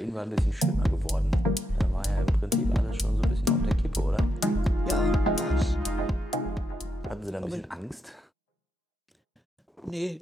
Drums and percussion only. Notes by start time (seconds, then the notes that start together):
0.38 kick
0.61 closed hi-hat
0.85 kick
1.09 closed hi-hat
1.33 kick
1.57 closed hi-hat
1.81 kick
2.04 closed hi-hat
2.28 kick
2.52 closed hi-hat
2.76 kick
3.00 closed hi-hat
3.23 kick
3.47 closed hi-hat
3.71 kick
3.95 closed hi-hat
4.19 kick
4.42 closed hi-hat
4.66 kick
4.90 closed hi-hat
5.14 kick
5.38 closed hi-hat
5.62 kick
5.85 closed hi-hat
6.09 kick
6.33 closed hi-hat
6.57 kick
6.81 closed hi-hat
7.04 kick
7.28 closed hi-hat
7.52 kick
7.76 closed hi-hat